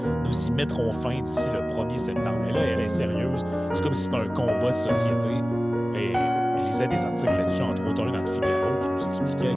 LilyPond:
<<
  \new Staff \with { instrumentName = "Grand piano" } { \time 6/8 \key dis \minor \tempo 4. = 51 ais'4. dis''4 cis''8 | bis'4. ais'4 dis''8 | \key bes \minor des''4. ges''4 f''8 | ees''4. des''4 r8 | }
  \new Staff \with { instrumentName = "Grand piano" } { \time 6/8 \key dis \minor dis,16 fis16 ais16 dis'16 fis'16 dis'16 ais16 dis'16 ais16 fis16 ais,16 fis16 | f,16 aes16 f16 d'16 aes'16 d'16 fis,16 fis16 ais16 dis'16 fis'16 dis'16 | \key bes \minor bes,16 bes16 des'16 f'16 bes'16 f'16 des'16 f'16 des'16 bes16 f16 bes16 | ges,16 ges16 bes16 des'16 ges'16 bes'16 ges'16 bes'16 des'16 ges16 des16 ges16 | }
>>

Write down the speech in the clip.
Nous y mettrons fin d'ici le 1er septembre. Et là, elle est sérieuse. C'est comme si c'était un combat de société. Mais je lisais des articles là-dessus, entre autres un dans le Figaro, qui nous expliquait